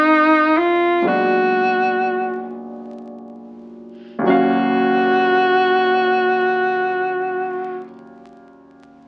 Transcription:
Already playing: grand piano F2 F3 G#3 B3 D#4, alto saxophone D#4
0.58 alto saxophone F4
1.02 grand piano A#2 F#3 G#3 B3 D4
1.07 grand piano F#4, alto saxophone F#4
4.19 grand piano D#2 A#2
4.24 grand piano F#3 C#4, alto saxophone F#4
4.30 grand piano F5

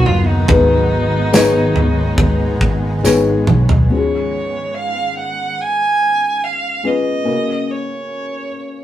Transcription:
Already playing: ambient pad D#3 F#3 B3, felt piano F#3 B3 D#4 F#4 A#4
0.06 fretless electric bass F#1, violin F4, floor tom
0.26 violin D#4
0.48 fretless electric bass G#1, felt piano G#3 B3 D#4 G#4 B4, ambient pad G#3, kick, floor tom
1.32 felt piano G#3 B3 D#4 G#4 C#5, snare, tambourine
1.76 floor tom
2.18 kick, floor tom
2.61 fretless electric bass G#1, kick
3.03 fretless electric bass G#1, felt piano G#3 B3 D#4 G#4 C#5, snare, tambourine
3.47 fretless electric bass B1, mid tom
3.69 floor tom
3.90 felt piano G#2 F3 G#3 C#4 F#4, violin C#5
3.97 felt piano G#4
4.74 violin F5
5.18 violin F#5
5.61 violin G#5
6.44 violin F5
6.83 felt piano G#3 C#4 F4 B4, violin D#5
7.24 felt piano C#3 A#3 C#4 F#4 A#4
7.71 violin C#5

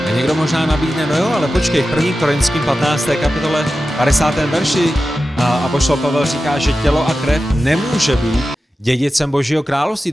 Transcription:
Already playing: electric slide guitar C5
0.05 distorted electric guitar F2 C3 F3, ride
0.27 distorted electric guitar F2 C3 F3, snare, ride
0.48 distorted electric guitar F2 C3 F3, ride
0.69 distorted electric guitar F2 C3 F3, kick, ride
0.91 distorted electric guitar F2 C3 F3, ride
1.13 distorted electric guitar F2 C3 F3, snare, ride
1.34 distorted electric guitar F2 C3 F3, ride
1.55 distorted electric guitar A#2 F3 A#3, electric slide guitar C5, kick, crash
1.77 distorted electric guitar A#2 F3 A#3, ride
1.88 electric slide guitar C5
1.99 distorted electric guitar A#2 F3 A#3, electric slide guitar A#4, snare, ride
2.20 distorted electric guitar A#2 F3 A#3, ride
2.40 distorted electric guitar A#2 F3 A#3, electric slide guitar D5, kick, ride
2.62 distorted electric guitar A#2 F3 A#3, electric slide guitar D5, ride
2.83 distorted electric guitar A#2 F3 A#3, snare, ride
3.03 distorted electric guitar A#2 F3 A#3, ride
3.07 electric slide guitar C5
3.24 distorted electric guitar D2 A2 D3, electric slide guitar D5, kick, ride
3.45 distorted electric guitar D2, ride
3.49 distorted electric guitar A2 D3
3.66 distorted electric guitar D2 A2 D3, snare, ride
3.88 distorted electric guitar D2 A2 D3, ride
4.10 distorted electric guitar D2 A2 D3, kick, ride
4.32 distorted electric guitar D2 A2 D3, ride
4.51 distorted electric guitar D2 A2 D3, snare
4.64 snare
4.73 distorted electric guitar D2 A2 D3, snare
4.85 snare
4.93 distorted electric guitar D2 D3, kick, crash
5.16 distorted electric guitar D2
5.37 distorted electric guitar F2 F3, snare, open hi-hat
5.80 distorted electric guitar C3 C4, kick, open hi-hat
6.22 distorted electric guitar E2 E3, snare, open hi-hat
6.65 distorted electric guitar A2 A3, kick, open hi-hat
6.87 distorted electric guitar C3 C4, kick
7.08 snare, open hi-hat
7.28 distorted electric guitar A2 A3, kick
7.50 distorted electric guitar D2, kick, open hi-hat
7.73 distorted electric guitar D2 D3
7.92 snare, open hi-hat
8.13 distorted electric guitar F2 F3, kick
8.34 distorted electric guitar D2 D3, kick, crash

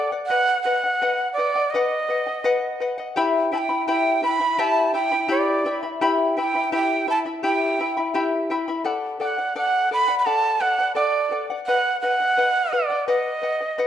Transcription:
Already playing: charango A4 D5 F#5, quena D5
0.12 charango D5 F#5
0.26 quena F#5
0.30 charango B4 D#5 F#5
0.63 charango B4 D#5, quena F#5
0.67 charango F#5
0.84 charango D#5 F#5
1.02 charango B4 D#5 F#5
1.33 quena D5
1.38 charango B4 D#5 F#5
1.56 charango D#5 F#5
1.70 charango B4, quena D#5
1.75 charango D#5 F#5
2.09 charango B4 D#5 F#5
2.27 charango D#5 F#5
2.44 charango B4 D#5 F#5
2.80 charango B4 D#5 F#5
2.98 charango D#5 F#5
3.16 charango E4 G4 E5 G5 B5
3.52 charango E4 E5 G5 B5, quena A5
3.58 quena G5
3.69 charango E4 E5 B5
3.88 charango E4 G4 E5 G5 B5, quena G5
4.22 charango E4 E5 G5 B5, quena B5
4.40 charango E4 E5 B5
4.58 charango E4 G4 E5 G5 B5, quena A5
4.94 charango E4 E5 G5 B5, quena G5
5.11 charango E4 E5 B5
5.28 charango E4 G4 E5 G5 B5, quena D5
5.65 charango E4 E5 G5 B5
5.83 charango E4 E5 B5
6.01 charango E4 G4 E5 G5 B5
6.37 charango E4 E5 G5 B5, quena G5
6.54 charango E4 E5 B5
6.72 charango E4 G4 E5 G5 B5, quena G5
7.07 charango E4 E5 G5 B5, quena A5
7.25 charango E4 E5 B5
7.43 charango E4 G4 E5 G5 B5, quena G5
7.79 charango E4 E5 G5 B5
7.97 charango E4 E5 B5
8.14 charango E4 G4 E5 G5 B5
8.50 charango E4 E5 G5 B5
8.68 charango E4 E5 B5
8.84 charango A4 D5 F#5
9.20 charango A4 D5 F#5, quena F#5
9.38 charango D5 F#5
9.56 charango A4 D5 F#5, quena F#5
9.91 charango A4 D5 F#5, quena B5
10.08 charango D5 F#5
10.19 quena B5
10.26 charango A4 D5 F#5, quena A5
10.61 charango A4 D5 F#5, quena F#5
10.79 charango D5 F#5
10.95 charango A4 D5 F#5, quena D5
11.31 charango A4 D5 F#5
11.50 charango D5 F#5
11.66 charango B4 D#5 F#5, quena F#5
12.01 charango B4 D#5 F#5, quena F#5
12.20 charango D#5 F#5
12.37 charango B4 D#5 F#5
12.73 charango B4 D#5 F#5, quena D5
12.90 charango D#5 F#5
13.08 charango B4 D#5 F#5, quena D#5
13.42 charango B4 D#5 F#5
13.61 charango D#5 F#5
13.78 charango B4 D#5 F#5

